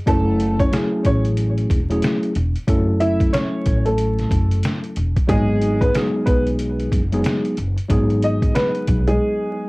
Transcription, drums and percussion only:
0.07 kick, closed hi-hat
0.40 closed hi-hat
0.59 kick, closed hi-hat
0.73 cross-stick, snare, closed hi-hat
1.05 kick, closed hi-hat
1.25 closed hi-hat
1.37 closed hi-hat
1.58 closed hi-hat
1.70 kick, closed hi-hat
1.90 closed hi-hat
2.02 cross-stick, snare, closed hi-hat
2.23 closed hi-hat
2.35 closed hi-hat
2.56 closed hi-hat
2.68 kick, closed hi-hat
3.01 closed hi-hat
3.20 kick, closed hi-hat
3.34 cross-stick, snare, closed hi-hat
3.66 kick, closed hi-hat
3.86 closed hi-hat
3.98 closed hi-hat
4.19 snare, closed hi-hat
4.31 kick, closed hi-hat
4.51 closed hi-hat
4.63 cross-stick, snare, closed hi-hat
4.84 closed hi-hat
4.96 closed hi-hat
5.16 kick, closed hi-hat
5.29 kick, closed hi-hat
5.61 closed hi-hat
5.81 kick, closed hi-hat
5.95 cross-stick, snare, closed hi-hat
6.27 kick, closed hi-hat
6.47 closed hi-hat
6.59 closed hi-hat
6.80 closed hi-hat
6.92 kick, closed hi-hat
7.12 closed hi-hat
7.24 cross-stick, snare, closed hi-hat
7.45 closed hi-hat
7.57 closed hi-hat
7.78 closed hi-hat
7.90 kick, closed hi-hat
8.10 closed hi-hat
8.22 closed hi-hat
8.42 kick, closed hi-hat
8.55 cross-stick, snare, closed hi-hat
8.75 closed hi-hat
8.88 kick, closed hi-hat
9.08 closed hi-hat

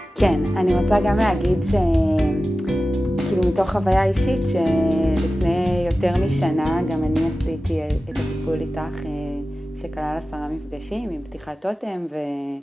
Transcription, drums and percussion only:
0.20 kick, closed hi-hat
0.45 closed hi-hat
0.69 closed hi-hat
0.95 closed hi-hat
1.20 snare, closed hi-hat
1.45 kick, closed hi-hat
1.69 closed hi-hat
1.94 kick, closed hi-hat
2.19 kick, closed hi-hat
2.44 closed hi-hat
2.69 closed hi-hat
2.94 closed hi-hat
3.18 snare, closed hi-hat
3.43 kick, closed hi-hat
3.56 snare
3.67 closed hi-hat
3.92 kick, closed hi-hat
4.16 kick, closed hi-hat
4.41 closed hi-hat
4.66 closed hi-hat
4.91 closed hi-hat
5.16 snare, closed hi-hat
5.41 kick, closed hi-hat
5.66 closed hi-hat
5.91 kick, closed hi-hat
6.15 kick, closed hi-hat
6.41 closed hi-hat
6.66 closed hi-hat
6.91 closed hi-hat
7.16 snare, closed hi-hat
7.40 kick, closed hi-hat
7.66 closed hi-hat
7.90 kick, closed hi-hat
8.15 snare, splash

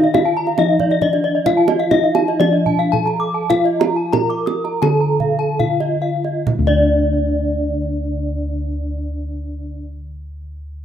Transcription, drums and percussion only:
0.04 kendang slap
0.14 kendang high, kendang low
0.47 kendang slap
0.58 kendang high
0.80 kendang low
0.91 kendang slap
1.02 kendang low
1.13 kendang slap
1.46 kendang low
1.68 kendang high
1.80 kendang slap
1.91 kendang high, kendang low
2.15 kendang high
2.28 kendang slap
2.41 kendang high
2.66 kendang low
2.80 kendang slap
2.93 kendang low
3.07 kendang slap
3.50 kendang low
3.66 kendang slap
3.81 kendang high
4.13 kendang high, kendang low
4.30 kendang slap
4.47 kendang high
4.65 kendang slap
4.82 kendang high
5.20 kendang low
5.60 kendang low
5.80 kendang slap
6.24 kendang slap
6.47 kendang low

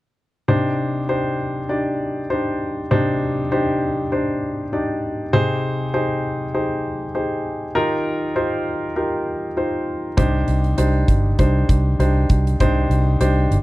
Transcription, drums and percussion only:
10.18 kick, closed hi-hat
10.48 closed hi-hat
10.64 closed hi-hat
10.78 closed hi-hat
11.08 kick, closed hi-hat
11.39 kick, closed hi-hat
11.69 kick, closed hi-hat
12.00 closed hi-hat
12.29 kick, closed hi-hat
12.47 closed hi-hat
12.60 kick, closed hi-hat
12.91 closed hi-hat
13.21 closed hi-hat
13.52 closed hi-hat

